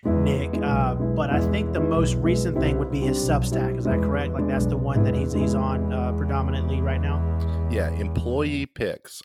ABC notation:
X:1
M:2/4
L:1/16
Q:1/4=88
K:none
V:1 name="Upright piano"
[^G,B,E]2 z [G,B,E] z2 [G,B,E] z | [^G,B,E]2 z [G,B,E] z2 [G,B,E] z | [G,CE]2 z [G,CD] z2 [G,CE] z | [^G,B,E]2 z [G,B,D] z2 [G,B,E] z |
[^G,B,E]8- | [^G,B,E]8 |]
V:2 name="Double bass" clef=bass
E,,4 B,,,4 | E,,4 B,,,4 | C,,4 B,,,4 | E,,4 B,,,2 ^G,, E,, |
E,,8- | E,,8 |]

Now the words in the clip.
Nick, uh, but I think the most recent thing would be his Substack. Is that correct? Like that's the one that he's he's on uh, predominantly right now. Yeah, employee picks.